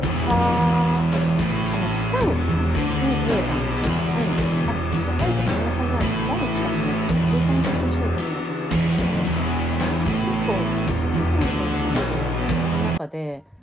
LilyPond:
<<
  \new Staff \with { instrumentName = "String machine" } { \time 4/4 \key c \lydian \tempo 4 = 55 <e b fis'>1~ | <e b fis'>1~ | <e b fis'>1 | }
  \new Staff \with { instrumentName = "Distorted electric guitar" } { \clef bass \time 4/4 \key c \lydian e,16 f,16 e,8. a,8. e,16 e,16 d8 b,8 e,8~ | e,16 e,16 e,16 ais,16 e,8 a,4 e,8 e,8 r8 | e,16 f,16 e,8. a,8. e,16 e,16 d8 b,8 e,8 | }
  \new Staff \with { instrumentName = "Distorted electric guitar" } { \clef bass \time 4/4 \key c \lydian e,16 f,16 e,8. a,8. e,16 e,16 d8 b,8 e,8~ | e,16 e,16 e,16 ais,16 e,8 a,4 e,8 e,8 r8 | e,16 f,16 e,8. a,8. e,16 e,16 d8 b,8 e,8 | }
  \new Staff \with { instrumentName = "Fingered electric bass" } { \clef bass \time 4/4 \key c \lydian e,,16 f,,16 e,,8. a,,8. e,,16 e,,16 d,8 b,,8 e,,8~ | e,,16 e,,16 e,,16 ais,,16 e,,8 a,,4 e,,8 e,,8 r8 | e,,16 f,,16 e,,8. a,,8. e,,16 e,,16 d,8 b,,8 e,,8 | }
  \new DrumStaff \with { instrumentName = "Drums" } \drummode { \time 4/4 <bd cymr>16 bd16 cymr8 <cymr sn>16 bd16 cymr8 <bd cymr>8 <bd cymr>8 <cymr sn>8 <bd cymr>8 | <bd cymr>8 cymr16 bd16 <cymr sn>8 <bd cymr>8 cymr8 <bd cymr>8 <cymr sn>8 cymr8 | <cymc bd>16 bd16 cymr8 <cymr sn>16 bd16 cymr8 <bd cymr>8 <bd cymr>8 <cymr sn>8 <bd cymr>8 | }
>>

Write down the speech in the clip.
チャあのちちゃん奥さんに見えたんです。うん、あ若いとこんな感じなちちゃん奥さんもこういう感じで年を取るのかなって思ったりして。結構ソンフンさんって私の中で